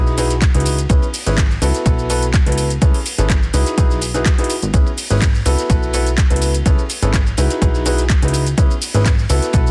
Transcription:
Already playing: analog synth bass B1, grand piano D#4 E4 F#4 G#4 B4
0.07 snare, shaker
0.18 grand piano D#4 E4 F#4 G#4 B4, open hi-hat, ride, shaker
0.30 snare, closed hi-hat, shaker
0.41 kick, snare, clap, closed hi-hat, ride, shaker
0.54 analog synth bass C#2, grand piano D#4 E4 F#4 G#4 B4, closed hi-hat, shaker
0.60 closed hi-hat
0.65 open hi-hat, ride, shaker
0.78 closed hi-hat, shaker
0.89 analog synth bass C#2, grand piano B3 C#4 E4 G#4 B4, kick, closed hi-hat, ride, shaker
1.02 ride, shaker
1.14 open hi-hat, shaker
1.26 analog synth bass G#1, grand piano B3 C#4 E4 G#4 B4, snare, closed hi-hat, shaker
1.37 kick, snare, clap, closed hi-hat, ride, shaker
1.50 snare, shaker
1.62 analog synth bass C#2, grand piano B3 E4 F#4 A4 B4, open hi-hat, ride, shaker
1.75 snare, closed hi-hat, shaker
1.86 analog synth bass B1, grand piano B3 E4 F#4 A4 B4, kick, closed hi-hat, ride, shaker
1.99 shaker
2.10 grand piano B3 E4 F#4 A4 B4, open hi-hat, ride, shaker
2.23 closed hi-hat, shaker
2.34 kick, snare, clap, closed hi-hat, ride, shaker
2.46 analog synth bass C#2, grand piano B3 E4 F#4 A4 B4, snare, closed hi-hat, shaker
2.52 closed hi-hat
2.58 open hi-hat, ride, shaker
2.70 closed hi-hat, shaker
2.82 analog synth bass C#2, grand piano C#4 E4 G#4 A4 B4, kick, closed hi-hat, ride, shaker
2.94 open hi-hat, ride, shaker
3.06 open hi-hat, ride, shaker
3.18 analog synth bass G#1, grand piano C#4 E4 G#4 A4 B4, snare, closed hi-hat, shaker
3.29 kick, snare, clap, closed hi-hat, ride, shaker
3.43 snare, shaker
3.54 analog synth bass C#2, grand piano D#4 E4 F#4 G#4 B4, open hi-hat, ride, shaker
3.66 snare, closed hi-hat, shaker
3.78 analog synth bass B1, grand piano D#4 E4 F#4 G#4 B4, kick, closed hi-hat, ride, shaker
3.91 snare, shaker
4.01 open hi-hat, ride, shaker
4.14 grand piano D#4 E4 F#4 G#4 B4, snare, closed hi-hat, shaker
4.26 kick, snare, clap, closed hi-hat, ride, shaker
4.38 grand piano D#4 E4 F#4 G#4 B4, closed hi-hat, shaker
4.44 closed hi-hat
4.50 open hi-hat, ride, shaker
4.62 analog synth bass G#1, closed hi-hat, shaker
4.74 analog synth bass C#2, grand piano B3 C#4 E4 G#4 B4, kick, closed hi-hat, ride, shaker
4.86 ride, shaker
4.98 open hi-hat, shaker
5.10 analog synth bass G#1, grand piano B3 C#4 E4 G#4 B4, snare, closed hi-hat, shaker
5.21 kick, snare, clap, closed hi-hat, ride, shaker
5.35 snare, shaker
5.45 analog synth bass C#2, grand piano B3 E4 F#4 A4 B4, open hi-hat, ride, shaker
5.58 snare, closed hi-hat, shaker
5.70 analog synth bass B1, grand piano B3 E4 F#4 A4 B4, kick, closed hi-hat, ride, shaker
5.83 shaker
5.93 grand piano B3 E4 F#4 A4 B4, open hi-hat, ride, shaker
6.06 closed hi-hat, shaker
6.17 kick, snare, clap, closed hi-hat, ride, shaker
6.30 analog synth bass C#2, grand piano B3 E4 F#4 A4 B4, snare, closed hi-hat, shaker
6.36 closed hi-hat
6.41 open hi-hat, ride, shaker
6.54 closed hi-hat, shaker
6.66 analog synth bass C#2, grand piano C#4 E4 G#4 A4 B4, kick, closed hi-hat, ride, shaker
6.79 ride, shaker
6.89 open hi-hat, ride, shaker
7.02 analog synth bass G#1, grand piano C#4 E4 G#4 A4 B4, snare, closed hi-hat, shaker
7.14 kick, snare, clap, closed hi-hat, ride, shaker
7.25 snare, shaker
7.37 analog synth bass C#2, grand piano D#4 E4 F#4 G#4 B4, open hi-hat, ride, shaker
7.50 snare, closed hi-hat, shaker
7.62 analog synth bass B1, grand piano D#4 E4 F#4 G#4 B4, kick, closed hi-hat, ride, shaker
7.74 snare, shaker
7.86 grand piano D#4 E4 F#4 G#4 B4, open hi-hat, ride, shaker
7.98 snare, closed hi-hat, shaker
8.09 kick, snare, clap, closed hi-hat, ride, shaker
8.22 analog synth bass C#2, grand piano D#4 E4 F#4 G#4 B4, closed hi-hat, shaker
8.28 closed hi-hat
8.33 open hi-hat, ride, shaker
8.46 closed hi-hat, shaker
8.58 analog synth bass C#2, grand piano B3 C#4 E4 G#4 B4, kick, closed hi-hat, ride, shaker
8.71 ride, shaker
8.82 open hi-hat, shaker
8.94 analog synth bass G#1, grand piano B3 C#4 E4 G#4 B4, snare, closed hi-hat, shaker
9.06 kick, snare, clap, closed hi-hat, ride, shaker
9.19 snare, shaker
9.29 analog synth bass C#2, grand piano B3 E4 F#4 A4 B4, open hi-hat, ride, shaker
9.42 snare, closed hi-hat, shaker
9.53 analog synth bass B1, grand piano B3 E4 F#4 A4 B4, kick, closed hi-hat, ride, shaker
9.67 shaker

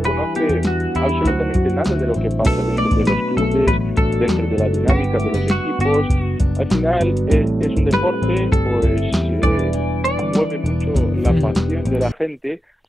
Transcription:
Already playing: picked electric bass E1, tine electric piano G3 D4 E4 B4, steel-string acoustic guitar E4
0.04 steel-string acoustic guitar E3 G4, clean electric guitar B4, closed hi-hat
0.35 steel-string acoustic guitar B3, clean electric guitar G4, closed hi-hat
0.49 picked electric bass E2, closed hi-hat
0.63 steel-string acoustic guitar D4, snare, closed hi-hat
0.67 clean electric guitar F#4
0.80 closed hi-hat
0.95 picked electric bass E2, clean electric guitar E4, steel-string acoustic guitar G4, closed hi-hat
1.09 closed hi-hat
1.22 picked electric bass D2, tine electric piano F3 D4 E4, kick, snare, closed hi-hat
1.26 steel-string acoustic guitar D3, tine electric piano F#3 C5, clean electric guitar F#4
1.54 picked electric bass F#2, steel-string acoustic guitar F#4, kick, closed hi-hat
1.70 closed hi-hat
1.84 picked electric bass D2, steel-string acoustic guitar E4, snare, closed hi-hat
1.99 closed hi-hat
2.14 picked electric bass A1, steel-string acoustic guitar C4, closed hi-hat
2.31 closed hi-hat
2.42 picked electric bass B1, tine electric piano A3 B3 D4 F#4, kick, closed hi-hat, crash
2.47 steel-string acoustic guitar B2, clean electric guitar A4, tine electric piano B4
2.61 closed hi-hat
2.77 steel-string acoustic guitar A3, clean electric guitar D5, closed hi-hat
2.91 picked electric bass A1, kick, closed hi-hat
3.05 steel-string acoustic guitar F#3, clean electric guitar B4, snare, closed hi-hat
3.37 picked electric bass B1, steel-string acoustic guitar A3, clean electric guitar A4, closed hi-hat
3.51 closed hi-hat
3.67 picked electric bass A1, steel-string acoustic guitar F#3, clean electric guitar B4, kick, closed hi-hat
3.97 picked electric bass A1, steel-string acoustic guitar D4, clean electric guitar A4, kick, closed hi-hat
4.12 closed hi-hat
4.28 picked electric bass E2, steel-string acoustic guitar F#3, snare, closed hi-hat
4.58 picked electric bass F#1, steel-string acoustic guitar A3, closed hi-hat
4.74 closed hi-hat
4.86 picked electric bass G1, tine electric piano G3 B3 D4 F#5, clean electric guitar G4, kick, closed hi-hat
4.91 tine electric piano B4
5.04 closed hi-hat
5.19 steel-string acoustic guitar A3, closed hi-hat
5.34 picked electric bass F#1, steel-string acoustic guitar B3, closed hi-hat
5.48 clean electric guitar F#4, snare, closed hi-hat
5.79 picked electric bass G1, steel-string acoustic guitar B3, clean electric guitar G4, closed hi-hat
5.94 closed hi-hat
6.10 picked electric bass F#1, kick, closed hi-hat
6.21 clean electric guitar F#4
6.40 picked electric bass F#1, steel-string acoustic guitar D4, kick, closed hi-hat
6.55 closed hi-hat
6.70 picked electric bass B1, steel-string acoustic guitar F#3, snare, closed hi-hat
6.99 picked electric bass G1, tine electric piano G3 B3 D4 F#4 B4, steel-string acoustic guitar B3, closed hi-hat
7.17 closed hi-hat
7.28 steel-string acoustic guitar A2, tine electric piano G3 A3 C4 E4, kick, closed hi-hat
7.32 picked electric bass A1, tine electric piano A4
7.47 closed hi-hat
7.61 steel-string acoustic guitar C4, closed hi-hat
7.76 picked electric bass G1, kick, closed hi-hat
7.91 steel-string acoustic guitar G3, clean electric guitar B4, snare, closed hi-hat
8.22 picked electric bass A1, steel-string acoustic guitar C4, closed hi-hat
8.37 closed hi-hat
8.52 picked electric bass G1, steel-string acoustic guitar G3, clean electric guitar A4, kick, closed hi-hat
8.82 picked electric bass G1, steel-string acoustic guitar E4, kick, closed hi-hat
8.98 closed hi-hat
9.12 picked electric bass E2, steel-string acoustic guitar G3, snare, closed hi-hat
9.41 picked electric bass E1, steel-string acoustic guitar E3, tine electric piano G3 B3 D4 E4, clean electric guitar D5, kick, closed hi-hat
9.47 tine electric piano B4
9.59 closed hi-hat
9.73 steel-string acoustic guitar E3, closed hi-hat
10.04 steel-string acoustic guitar D4, clean electric guitar D5, closed hi-hat
10.18 picked electric bass G1, closed hi-hat
10.33 steel-string acoustic guitar B3, snare, closed hi-hat
10.50 closed hi-hat
10.64 picked electric bass E1, steel-string acoustic guitar D4, closed hi-hat
10.80 closed hi-hat
10.95 picked electric bass F#1, steel-string acoustic guitar B3, kick, snare, closed hi-hat
11.21 clean electric guitar C5, closed hi-hat
11.25 picked electric bass E1, steel-string acoustic guitar G4, kick
11.41 closed hi-hat
11.55 picked electric bass E1, steel-string acoustic guitar B3, snare, closed hi-hat
11.70 closed hi-hat
11.85 picked electric bass A1, steel-string acoustic guitar C4, closed hi-hat
12.01 steel-string acoustic guitar D4, closed hi-hat

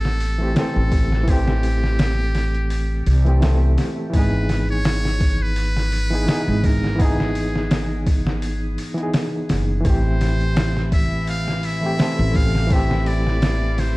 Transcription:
Already playing: upright bass A1, reed electric piano E3 A3 C4 G4, muted trumpet A4
0.05 snare
0.20 open hi-hat
0.38 reed electric piano E3 A3 C4
0.43 reed electric piano G4
0.55 reed electric piano E3 A3 C4, muted trumpet A4, snare, open hi-hat
0.59 reed electric piano A4
0.76 upright bass A1
0.92 kick, open hi-hat
1.12 snare
1.24 reed electric piano E3 A3, kick, open hi-hat
1.30 reed electric piano C4 G4, muted trumpet G4
1.48 snare
1.63 open hi-hat
1.84 snare
1.99 snare, open hi-hat
2.35 snare, open hi-hat
2.54 closed hi-hat
2.70 open hi-hat
3.06 upright bass C2, open hi-hat
3.25 reed electric piano E3 A3 C4, closed hi-hat
3.29 reed electric piano G4
3.40 reed electric piano E3 A3 C4, snare, open hi-hat
3.45 reed electric piano A4
3.78 snare, open hi-hat
4.10 upright bass G#1, reed electric piano E3 B3, kick, open hi-hat
4.16 reed electric piano D#4 G#4, muted trumpet B4
4.49 snare, open hi-hat
4.69 muted trumpet C#5, closed hi-hat
4.85 snare, open hi-hat
5.05 snare
5.20 kick, open hi-hat
5.42 muted trumpet B4
5.56 open hi-hat
5.77 snare
5.92 open hi-hat
6.11 reed electric piano E3 B3 D#4
6.15 reed electric piano G#4
6.26 reed electric piano E3 B3 D#4, snare, open hi-hat
6.31 reed electric piano G#4
6.48 upright bass G#1
6.64 muted trumpet A#4, kick, open hi-hat
6.84 snare
6.96 reed electric piano E3 B3, kick
7.00 reed electric piano D#4, muted trumpet G#4, open hi-hat
7.05 reed electric piano G#4
7.20 snare
7.35 open hi-hat
7.56 snare
7.71 snare, open hi-hat
8.07 kick, open hi-hat
8.27 snare
8.42 open hi-hat
8.78 open hi-hat
8.94 reed electric piano E3 B3, closed hi-hat
9.00 reed electric piano D#4 G#4
9.14 snare, open hi-hat
9.49 upright bass F#1, snare, open hi-hat
9.81 reed electric piano E3 A3, string section E4
9.85 upright bass A1, string section E3, reed electric piano C4, muted trumpet C5, kick, open hi-hat
9.90 reed electric piano G4
10.21 snare, open hi-hat
10.40 closed hi-hat
10.56 snare, open hi-hat
10.77 snare
10.92 muted trumpet E5, kick, open hi-hat
11.27 muted trumpet F5, open hi-hat
11.48 snare
11.63 muted trumpet E5, open hi-hat
11.81 reed electric piano E3 A3 C4
11.86 reed electric piano G4
11.97 reed electric piano E3 A3 C4, snare, open hi-hat
12.02 reed electric piano A4
12.19 upright bass A1
12.35 muted trumpet F5, kick, open hi-hat
12.55 snare
12.66 reed electric piano E3 A3, open hi-hat
12.71 reed electric piano C4, muted trumpet E5, kick
12.76 reed electric piano G4
12.91 snare
13.06 muted trumpet D5, open hi-hat
13.27 snare
13.42 snare, open hi-hat
13.78 muted trumpet C5, snare, open hi-hat

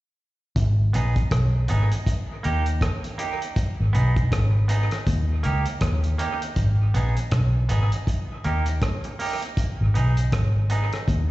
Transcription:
0.56 fingered electric bass G#1, kick, closed hi-hat
0.93 fingered electric bass A#1, clean electric guitar B3 D#4 G#4, closed hi-hat
1.16 kick, closed hi-hat
1.31 fingered electric bass B1, kick, cross-stick, closed hi-hat
1.68 fingered electric bass G#1, clean electric guitar B3 D#4 G#4, closed hi-hat
1.92 closed hi-hat
2.07 kick, closed hi-hat
2.43 fingered electric bass D#2, clean electric guitar A#3 D#4 G4, closed hi-hat
2.66 closed hi-hat
2.81 kick, cross-stick, closed hi-hat
3.04 closed hi-hat
3.18 clean electric guitar A#3 D#4 G4, closed hi-hat
3.42 closed hi-hat
3.56 kick, closed hi-hat
3.80 fingered electric bass G#1
3.93 fingered electric bass B1, clean electric guitar B3 D#4 G#4, closed hi-hat
4.17 kick, closed hi-hat
4.32 fingered electric bass G#1, kick, cross-stick, closed hi-hat
4.68 clean electric guitar B3 D#4 G#4, closed hi-hat
4.91 cross-stick, closed hi-hat
5.07 fingered electric bass D#2, kick, closed hi-hat
5.43 fingered electric bass C#2, clean electric guitar A#3 D#4 G4, closed hi-hat
5.66 closed hi-hat
5.81 fingered electric bass D#2, kick, cross-stick, closed hi-hat
6.04 closed hi-hat
6.18 clean electric guitar A#3 D#4 G4, closed hi-hat
6.42 closed hi-hat
6.56 fingered electric bass G#1, kick, closed hi-hat
6.94 fingered electric bass A#1, clean electric guitar B3 D#4 G#4, closed hi-hat
7.17 closed hi-hat
7.31 fingered electric bass B1, kick, cross-stick, closed hi-hat
7.69 fingered electric bass G#1, clean electric guitar B3 D#4 G#4, closed hi-hat
7.92 closed hi-hat
8.07 kick, closed hi-hat
8.44 fingered electric bass D#2, clean electric guitar A#3 D#4 G4, closed hi-hat
8.66 muted clean electric guitar stroke, closed hi-hat
8.82 kick, cross-stick, closed hi-hat
9.04 muted clean electric guitar stroke, closed hi-hat
9.19 clean electric guitar A#3 D#4 G4, open hi-hat
9.42 closed hi-hat
9.57 kick, closed hi-hat
9.81 fingered electric bass G#1
9.94 fingered electric bass B1, clean electric guitar B3 D#4 G#4, closed hi-hat
10.17 closed hi-hat
10.32 fingered electric bass G#1, kick, cross-stick, closed hi-hat
10.70 clean electric guitar B3 D#4 G#4, closed hi-hat
10.93 cross-stick, closed hi-hat
11.08 fingered electric bass D#2, kick, closed hi-hat

